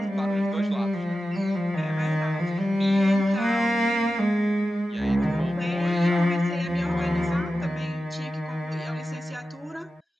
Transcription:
Already playing: G#3
0.09 G3
0.52 G#3
0.74 G3
0.94 F3
1.36 G3
1.55 F3
1.75 D#3
2.39 F3
2.59 G3
3.39 A#3
4.19 G#3
5.00 C#2
5.22 D#3
5.40 F3
6.67 D#2 F3
7.61 D#3

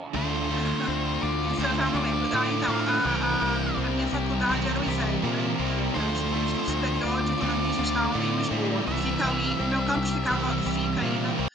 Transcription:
0.13 D2 D3 A3 D4 F4 A4 C5
0.50 A3 D4 F4 A4
0.86 D2 D3 A3 C4 D4
1.23 D2 F4 D5
1.58 D2 D3 C4 D4 F4 C5
1.62 A4
1.94 D2 A3 D4 F4 D5
2.32 A2 D3 A3 D4 F4 A4
2.68 A2 A3 C4 D4 F4 A4 F5
3.02 C2 C3 E3 G3 C4 E4 A#4
3.06 C4 G5
3.40 C2 G3 A#3 C4 E4 A#4
3.77 C2 C3 G3 C4
4.13 C2 G4
4.49 C2 C3 E3 G3 C4 E4 A#4
4.86 C2 G3 C4 G4
5.22 A#2 C3 G3 A#3 C4 E4 A#4
5.59 C2 G3 C4 E4 A#4
5.94 D2 D3 F3 A3 D4 F4 A4 C5
6.32 A3 D4 F4 A4
6.68 D2 D3 A3 C4 D4
7.03 D2 F4 D5
7.40 D2 D3 A3 C4 D4 F4 A4 D5
7.77 D2 A3 D4 F4
8.12 A2 D3 A3 D4 F4 A4
8.16 A3
8.49 A2 A3 C4 D4 F4 A4
8.85 C2 C3 E3 G3 C4 E4 E5
8.89 A#4
9.23 C2 G3 A#3 C4 E4 A#4
9.57 C2 C3 G3 C4
9.94 C2 G4
10.28 C2 C3 E3 G3 C4 E4 A#4
10.65 C2 G3 C4 G4
11.01 A#2 C3 G3 A#3 C4 E4 A#4
11.38 C2 G3 C4 E4 A#4

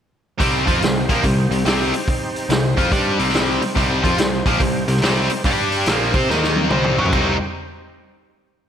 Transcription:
0.39 C2 C3 G3 C4 D#4 G4 C5, kick, open hi-hat
0.66 F2 F3 C4 F4, kick, open hi-hat
0.81 C2 C3 G3, snare, open hi-hat
1.09 A#1 A#2 F3 A#3, kick, open hi-hat
1.23 C2 C3 G3, kick, open hi-hat
1.50 C2 C3 G3, open hi-hat
1.65 C2 C3 G3 C4, snare, open hi-hat
1.94 open hi-hat
2.08 kick, open hi-hat
2.36 open hi-hat
2.49 C2 C3 G3, snare, open hi-hat
2.77 F2 F3 C4 F4, kick, open hi-hat
2.92 G2 G3 D4 G4, kick, open hi-hat
3.19 C2 C3 G3 C4, open hi-hat
3.28 snare
3.34 snare, open hi-hat
3.62 muted distorted electric guitar stroke, muted picked electric bass stroke, open hi-hat
3.75 C2 C3 G3 C4 D#4 G4 C5, kick, open hi-hat
4.03 F2 F3 C4 F4, kick, open hi-hat
4.17 C2 C3 G3, snare, open hi-hat
4.46 A#1 A#2 F3 A#3, kick, open hi-hat
4.60 C2 C3 G3, kick, open hi-hat
4.88 C2 C3 G3, open hi-hat
4.96 snare
5.02 C2 C3 G3 C4, snare, open hi-hat
5.30 open hi-hat
5.44 G2 G3 D4 G4 D5, kick, open hi-hat
5.72 open hi-hat
5.86 A#1 A#2 F3 A#3 C4 D#4 G4 C5, snare, open hi-hat
6.14 C3 C4 G4 C5, kick, open hi-hat
6.29 D#2 D#3 A#3 D#4 A#4 D#5, snare
6.44 snare
6.56 high tom
6.64 high tom
6.70 C2 C3 G3 C4 D#4 G4 C5, mid tom
6.84 mid tom
6.98 F#2 F#3 C#4 F#4, floor tom
7.05 floor tom
7.12 C2 C3 G3 C4 D#4 G4 C5, kick, crash

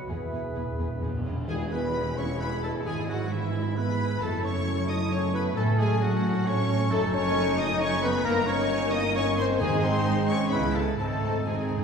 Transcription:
Already playing: B2 F#3 B3 F#4 B4
0.09 E1 E2 E3 B3 G#4 B4 E5
0.18 E2
0.25 E2
0.32 E1 E2 B3 G#4 B4
0.40 E2
0.49 E2
0.55 E1 E2 B3 G#4 B4
0.63 E2
0.72 E2
0.78 E1 E2 B3 G#4 B4
0.87 E2
0.95 E2
1.01 E1 E2 B3 G#4 B4
1.11 E2
1.18 E2
1.24 E1 E2 B3 G#4 B4
1.34 E2
1.47 E1 E2 E3 G#3 E4 G#4 G#5, tam-tam
1.60 E4
1.71 B3 G#4 B4 B5
1.83 B4
1.94 G#4
2.06 G#5
2.17 C#4 C#5 B5 C#6
2.29 G#5
2.40 B3 B4 B5
2.52 G#4
2.63 A3 B3 A4 A5
2.75 E4
2.86 G#1 G#2 G#3 G#4 G#5
2.99 G#3
3.08 F#3 E4 F#4 F#5
3.21 B4
3.31 E3 E4 E5
3.44 E5
3.55 B5
3.66 E5
3.76 B3 B4 B5
3.89 E4
4.00 B3
4.11 G#3
4.21 F#1 F#2 A3 E4 A4 A5
4.33 C#3
4.44 C#4 E4 C#5 C#6
4.56 C#5
4.66 A4
4.78 E5
4.88 D#4 D#5 C#6 D#6
5.00 E5
5.11 C#4 C#5 C#6
5.23 E4
5.34 A3 B3 B4 B5
5.45 C#3
5.56 A1 A2 A3 C#4 A4 A5
5.68 F#3
5.79 G#3 F#4 G#4 G#5
5.90 C#5
6.00 F#3 F#4 A4 F#5
6.24 C#6
6.46 C#4 C#5 C#6
6.58 F#4
6.69 A3
6.80 F#3
6.90 F#1 F#2 A3 D#4 A4 A5
7.03 C#3
7.12 C#4 D#4 C#5 C#6
7.36 A4
7.48 D#5
7.57 D#4 D#5 D#6
7.69 D#5
7.79 C#4 D#4 C#5 C#6
7.92 A3
8.02 C#3 B3 B4 B5
8.14 A3
8.25 G1 G2 A#3 A#4 A#5
8.37 G3
8.46 C#4 D#4 C#5 C#6
8.59 D#5
8.70 A#4
8.81 D#5
8.92 D#4 D#5 D#6
9.04 D#5
9.14 C#4 D#4 C#5 C#6
9.26 A#3
9.37 G3 C4 C5 C6
9.49 A#3
9.58 G#1 G#2 G#3 D#4 G#4 G#5
9.71 D#3
9.81 C4 D#4 C5 C6
10.04 G#4
10.16 D#5
10.27 C#4 C#5 C#6 D#6
10.39 D#5
10.50 C#2 C#3 G#3 B3 E4 B4 B5
10.62 C#4
10.73 A3 E4 A4 A5
10.86 C#5
10.97 G#1 G#2 A3 C4 D#4 A4 A5
11.07 G#2 D#3
11.15 G#2
11.21 G#2 D#4
11.30 G#2 D#5
11.39 G#2
11.45 G#2 G#3 C4 D#4 G#4 C5 G#5
11.54 G#2
11.62 G#2
11.69 G#2 D#6
11.78 G#2

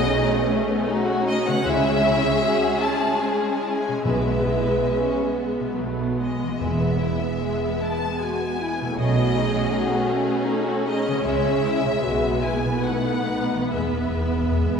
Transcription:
Already playing: B2 A3 B3 C#4 F#4 G#4 B4 C#5 D#5
0.15 D#4
0.34 B3
0.52 A3
0.71 B3
0.88 D#4 F#4
1.07 F#4
1.26 D#4 D#5
1.46 C#3 B3 F#5
1.52 G#3
1.57 G#4
1.61 C#2 G#3 E4 G#4 C#5
1.65 C#3 E5
1.84 C#4
2.03 E4 G#4
2.22 C#4
2.41 G#3 F#4
2.61 C#4
2.80 E4 A5
3.01 C#4
3.19 G#3 G#4 G#5
3.27 A5
3.36 G#5
3.41 C#4 A5
3.52 G#5
3.62 E4 A5
3.69 G#5
3.85 B2 C#4
3.92 B3
3.97 G#4
4.01 B2 B4 E5
4.05 B1 B2 G#3 B3 B4
4.28 B3
4.50 E4
4.72 B3
4.93 C#4
5.36 B3
5.60 B2
5.65 B3
5.69 F#4
5.74 A3 B4
5.78 B1 B2 F#3
6.19 G#3 D#5
6.43 E3
6.48 B3
6.52 G#4
6.57 E1 G#4 B4
6.61 E2 G#3 E5
6.81 B3
7.00 E4 G#4
7.20 B3
7.41 G#3
7.61 B3
7.81 E4 A5
8.01 B3
8.20 G#3 F#4 G#5
8.39 B3
8.59 E4
8.79 B2 B3
8.86 A3
8.90 G#4
8.94 A3 G#4 C#5
8.99 B1 B2 A3 C#4 F#4 D#5
9.18 B3
9.37 D#4 G#4
9.56 F#4
9.74 D#4 F#4
9.93 B3
10.11 A3
10.29 B3
10.48 D#4 A4
10.68 F#4
10.87 D#4 G#4 D#5
11.05 C#3 B3
11.11 G#3
11.16 G#4
11.21 C#2 G#3 C#5 E5
11.25 C#3 G#3
11.45 C#4
11.63 E4
11.83 B2 C#4
11.89 B3
11.93 G#4
11.97 E5
12.02 B1 B2 G#3 B3 F#4 B4
12.22 B3
12.41 E4 G#5
12.63 B2 B3
12.69 B3
12.74 A4
12.78 D#5 F#5
12.83 B1 B2 A3 D#4
13.05 B3
13.26 D#4
13.49 B3
13.55 E3
13.59 B3
13.64 G#4
13.68 G#3 E5
13.72 E1 E2 G#3 G#4 E5
13.82 E2
13.91 E2
13.96 E2 B3
14.08 E2
14.17 E2 E4
14.25 E2
14.34 E2
14.42 E2 B3
14.51 E2
14.60 E2
14.65 G#3

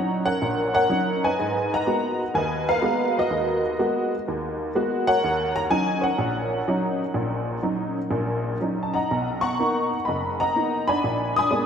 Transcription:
Already playing: F#3 C#4 D#4 C#5 F#5 A#5
0.25 A#4 C#5 F#5
0.42 A#1 A#2
0.74 A#4 C#5 F#5
0.89 F#3 C#4 D#4
1.24 B4 D#5 G#5
1.39 G#2
1.73 D#5 F#5 A#5
1.86 G#3 A#3 B3 F#4
2.34 D#2 B4 D#5 G#5
2.69 A#4 B4 F5
2.82 G#3 A#3 B3 F#4
3.18 F#4 B4 D#5
3.30 D#2
3.79 G#3 A#3 B3 F#4
4.28 D#2
4.75 G#3 A#3 B3 F#4
5.07 A#4 C#5 F#5
5.24 D#2
5.56 A#5
5.70 F#3 C#4 D#4 G#5
6.01 A#4 C#5 F#5
6.19 A#1
6.68 F#3 C#4 D#4
7.14 A#1 A#2
7.63 F#3 C#4 D#4
8.11 A#1 A#2
8.60 F#3 C#4 D#4
8.83 A5
8.94 D#5 F#5 A#5
9.11 B1
9.41 F#5 A#5 C#6
9.59 A#3 B3 D#4
10.05 F#1 D#5 F#5 B5
10.40 D#5 F#5 A#5
10.55 A#3 B3 D#4
10.87 D4 G#5 B5
11.04 A#1
11.36 G#5 B5 D#6
11.51 G#3 A#3 B3 D4

